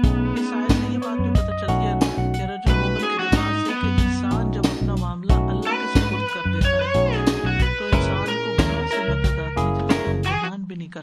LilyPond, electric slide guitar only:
\new Staff \with { instrumentName = "Electric slide guitar" } { \time 4/4 \key b \mixolydian \tempo 4 = 91 b2 r2 | b'8 gis'16 fis'16 dis'8 b4 r4. | r8 b'4. cis''16 cis''8 gis'8 fis'16 b'8~ | b'8 ais'2 r4 gis'16 fis'16 | }